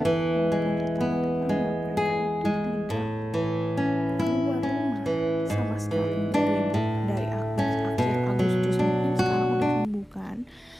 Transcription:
0.05 2.85 E3 medium
0.52 1.48 G#3 medium
1.01 2.44 B3 medium
1.49 2.44 G#3 medium
1.97 2.72 G#4 medium
2.45 2.89 G#3 medium
2.90 5.44 A2 medium
3.34 4.62 E3 soft
3.77 4.62 C#4 medium
4.19 4.87 E4 medium
4.63 5.49 C#4 medium
5.06 5.48 E3 medium
5.50 6.71 G#2 medium
5.91 6.33 E3 soft
6.34 6.71 E3 medium
6.34 6.71 D4 medium
6.74 7.95 A2 medium
7.17 7.56 A3 soft
7.58 7.95 A3 soft
7.58 7.95 C#4 medium
7.98 9.85 B2 medium
8.39 9.61 F#3 medium
8.79 9.60 D4 medium
9.19 9.84 F#4 medium
9.61 9.85 D4 medium

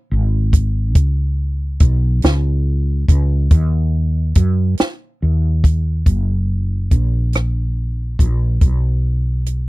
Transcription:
0.11 0.96 G#1 medium
0.53 kick medium
0.53 closed hi-hat medium
0.95 1.77 C#2 loud
0.95 kick loud
0.95 closed hi-hat medium
1.80 2.20 B1 medium
1.80 kick loud
1.80 closed hi-hat medium
2.22 3.05 C#2 loud
2.22 snare loud
2.22 closed hi-hat medium
3.08 3.47 C#2 loud
3.08 kick medium
3.08 closed hi-hat medium
3.51 4.33 D#2 loud
3.51 kick loud
3.51 closed hi-hat medium
4.35 4.75 F#2 medium
4.35 kick loud
4.35 closed hi-hat medium
4.78 muted fretless electric bass stroke soft
4.78 snare loud
4.78 closed hi-hat medium
5.22 6.03 D#2 medium
5.64 kick loud
5.64 closed hi-hat medium
6.06 6.88 F#1 medium
6.06 kick medium
6.06 closed hi-hat medium
6.91 8.16 A#1 medium
6.91 kick medium
6.91 closed hi-hat medium
7.33 cross-stick medium
7.33 closed hi-hat medium
8.19 8.58 A#1 medium
8.19 kick medium
8.19 closed hi-hat medium
8.61 9.68 B1 medium
8.61 kick medium
8.61 closed hi-hat medium
9.46 closed hi-hat medium

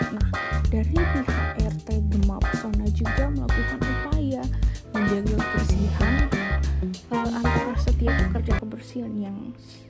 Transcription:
0.01 muted fingered electric bass stroke soft
0.01 snare medium
0.20 0.32 F#2 medium
0.20 kick medium
0.20 closed hi-hat soft
0.33 0.56 C#4 medium
0.33 0.56 F4 medium
0.33 0.56 G4 medium
0.33 0.56 D#5 medium
0.33 closed hi-hat medium
0.51 0.63 D2 medium
0.51 snare soft
0.51 closed hi-hat soft
0.65 0.93 D#2 medium
0.65 kick medium
0.65 closed hi-hat medium
0.83 closed hi-hat soft
0.96 1.13 D#2 medium
0.96 1.19 C#4 medium
0.96 1.19 F4 medium
0.96 1.20 G4 medium
0.96 1.20 D#5 medium
0.96 kick medium
0.96 closed hi-hat medium
1.15 closed hi-hat soft
1.27 1.45 D#2 medium
1.27 1.51 C#4 medium
1.27 1.51 F4 medium
1.27 1.51 G4 medium
1.27 1.51 D#5 medium
1.27 snare medium
1.59 1.77 D#3 medium
1.59 kick medium
1.59 snare soft
1.59 closed hi-hat medium
1.79 closed hi-hat soft
1.91 2.20 D#2 medium
1.91 closed hi-hat medium
2.11 snare soft
2.23 kick medium
2.23 closed hi-hat medium
2.42 2.61 C#4 medium
2.42 2.60 F4 medium
2.42 2.60 G4 medium
2.42 2.60 D#5 medium
2.42 kick medium
2.42 snare soft
2.42 closed hi-hat soft
2.54 snare medium
2.73 kick medium
2.73 closed hi-hat soft
2.85 3.03 D#2 medium
2.85 closed hi-hat medium
3.04 3.16 G1 medium
3.04 3.23 C#4 medium
3.04 3.23 F4 medium
3.04 3.23 G4 medium
3.04 3.23 D#5 medium
3.04 closed hi-hat medium
3.17 3.46 G#1 medium
3.17 kick medium
3.17 closed hi-hat medium
3.36 closed hi-hat soft
3.49 3.66 G#1 medium
3.49 3.71 C4 medium
3.49 3.71 F#4 medium
3.49 3.72 A#4 medium
3.49 3.72 D#5 medium
3.49 kick medium
3.49 closed hi-hat medium
3.68 closed hi-hat soft
3.80 3.97 G#1 medium
3.80 4.03 C4 medium
3.80 4.03 F#4 medium
3.80 4.04 A#4 medium
3.80 4.04 D#5 medium
3.80 snare loud
4.12 4.29 G#2 medium
4.12 kick medium
4.12 closed hi-hat medium
4.31 closed hi-hat soft
4.43 4.72 G#1 medium
4.43 closed hi-hat medium
4.62 kick medium
4.62 snare soft
4.62 closed hi-hat soft
4.75 closed hi-hat medium
4.94 5.12 C4 medium
4.94 5.13 F#4 medium
4.94 5.12 A#4 medium
4.94 5.12 D#5 medium
4.94 closed hi-hat soft
5.07 muted fingered electric bass stroke soft
5.07 snare medium
5.24 5.36 A#1 medium
5.24 snare medium
5.38 5.61 C4 medium
5.38 5.61 F#4 medium
5.38 5.61 A#4 medium
5.38 5.61 D#5 medium
5.38 snare medium
5.56 5.68 D2 medium
5.56 snare medium
5.69 5.98 D#2 loud
5.69 5.84 F#3 medium
5.69 kick loud
5.69 crash medium
5.88 muted clean electric guitar stroke soft
6.01 6.17 D#2 loud
6.01 6.16 G3 medium
6.01 6.23 C#4 loud
6.01 6.23 F4 medium
6.01 6.23 G4 medium
6.01 6.23 D#5 loud
6.01 kick loud
6.01 closed hi-hat medium
6.19 kick loud
6.31 6.47 G3 medium
6.31 6.54 C#4 medium
6.31 6.54 F4 medium
6.31 6.55 G4 medium
6.31 6.55 D#5 loud
6.31 muted fingered electric bass stroke medium
6.31 snare loud
6.31 closed hi-hat medium
6.50 6.79 C#2 medium
6.50 muted clean electric guitar stroke medium
6.63 snare soft
6.63 closed hi-hat medium
6.82 6.92 F#3 medium
6.94 closed hi-hat medium
7.13 7.21 G3 medium
7.13 7.21 F4 medium
7.13 7.21 A#4 loud
7.13 snare soft
7.25 7.41 A#3 medium
7.25 muted fingered electric bass stroke soft
7.25 open hi-hat medium
7.43 7.55 D#2 medium
7.43 7.81 G3 loud
7.43 7.63 C#4 medium
7.43 7.81 F4 medium
7.43 7.62 F4 medium
7.43 7.62 G4 medium
7.43 7.81 A#4 loud
7.43 7.62 D#5 medium
7.43 snare soft
7.56 7.72 C#4 medium
7.56 snare loud
7.56 closed hi-hat medium
7.75 7.87 C#2 loud
7.87 8.05 C#2 medium
7.87 muted clean electric guitar stroke soft
7.87 kick loud
7.87 closed hi-hat medium
8.06 8.19 D2 medium
8.06 8.17 C#4 medium
8.06 8.25 C#4 medium
8.06 8.25 F4 medium
8.06 8.24 G4 medium
8.06 8.24 D#5 medium
8.19 8.47 D#2 loud
8.19 8.35 F#3 loud
8.19 kick loud
8.19 closed hi-hat medium
8.38 muted clean electric guitar stroke soft
8.50 8.59 D#2 loud
8.50 8.59 G3 medium
8.50 8.59 C#4 medium
8.50 8.59 F4 medium
8.50 8.59 G4 medium
8.50 8.59 D#5 medium
8.50 kick loud
8.50 closed hi-hat medium

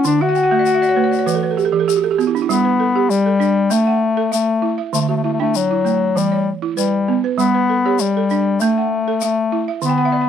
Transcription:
0.00 0.20 F#5 medium
0.04 0.35 D3 medium
0.04 0.23 D4 medium
0.04 shaker medium
0.21 1.74 F#4 loud
0.21 0.34 E5 medium
0.29 0.42 F#5 medium
0.35 0.50 G5 medium
0.35 shaker soft
0.43 0.57 F#5 medium
0.51 0.81 A3 medium
0.51 0.64 E5 medium
0.59 0.73 D5 medium
0.66 0.81 F#5 medium
0.66 shaker medium
0.74 0.88 E5 medium
0.82 0.95 D5 medium
0.82 shaker soft
0.89 1.03 C#5 medium
0.96 1.27 A3 medium
0.96 1.11 B4 medium
1.04 1.18 C#5 medium
1.11 1.25 D5 medium
1.11 shaker soft
1.19 1.33 C#5 medium
1.26 1.57 E3 medium
1.26 1.41 B4 medium
1.26 shaker medium
1.35 1.49 A4 medium
1.43 1.56 B4 medium
1.51 1.64 A4 medium
1.57 1.71 G4 medium
1.57 shaker soft
1.65 1.79 A4 medium
1.72 2.03 E3 medium
1.72 1.86 G4 medium
1.80 1.94 A4 medium
1.88 2.02 G4 medium
1.88 shaker medium
1.96 2.10 F#4 medium
2.04 2.17 A4 medium
2.11 2.25 G4 medium
2.18 2.49 B3 medium
2.18 2.33 F#4 medium
2.18 shaker soft
2.27 2.41 E4 medium
2.35 2.48 D4 medium
2.35 shaker soft
2.42 2.56 E4 medium
2.49 2.79 G3 medium
2.49 3.12 B3 loud
2.49 shaker medium
2.65 3.10 B4 medium
2.80 3.25 A4 medium
2.96 3.26 G4 medium
3.10 3.74 G3 loud
3.10 shaker medium
3.26 3.71 A4 medium
3.40 3.71 D4 medium
3.40 shaker soft
3.70 4.01 A3 medium
3.70 4.33 A3 medium
3.70 shaker medium
3.87 4.32 F#5 medium
4.17 4.48 A4 medium
4.32 4.76 A3 medium
4.32 4.77 E5 medium
4.32 shaker medium
4.62 4.93 E4 medium
4.78 5.09 E5 medium
4.93 5.24 D3 medium
4.93 5.01 A3 medium
4.93 shaker medium
5.01 5.09 A3 medium
5.09 5.16 A3 medium
5.09 5.54 F#4 medium
5.17 5.23 A3 medium
5.24 5.31 A3 medium
5.24 5.70 E4 medium
5.34 5.40 A3 medium
5.39 5.58 A3 medium
5.39 5.70 D4 medium
5.39 5.85 G5 medium
5.55 6.19 F#3 medium
5.55 shaker medium
5.71 6.16 E4 medium
5.85 6.15 A3 medium
5.85 shaker soft
6.16 6.46 E3 medium
6.16 6.50 G3 medium
6.16 shaker medium
6.32 6.77 C#5 medium
6.62 6.93 E4 medium
6.77 7.21 G3 medium
6.77 7.23 B4 medium
6.77 shaker medium
7.08 7.38 B3 medium
7.24 7.53 B4 medium
7.38 7.68 G3 medium
7.38 8.02 B3 loud
7.38 shaker medium
7.55 7.99 B4 medium
7.69 8.16 A4 medium
7.85 8.16 G4 medium
7.85 8.30 C#5 medium
7.99 8.62 G3 medium
7.99 shaker medium
8.17 8.61 A4 medium
8.30 8.61 D4 medium
8.30 shaker soft
8.60 9.22 A3 medium
8.60 8.91 A3 medium
8.60 shaker medium
8.78 9.22 F#5 medium
9.08 9.52 A4 medium
9.21 9.66 A3 medium
9.21 9.67 E5 medium
9.21 shaker medium
9.52 9.83 E4 medium
9.68 9.99 E5 medium
9.82 10.13 D3 medium
9.82 10.28 B3 medium
9.82 shaker medium
9.89 10.04 G5 medium
9.98 10.12 F#5 medium
10.05 10.20 E5 medium
10.12 10.28 D5 medium
10.21 10.28 F#5 medium

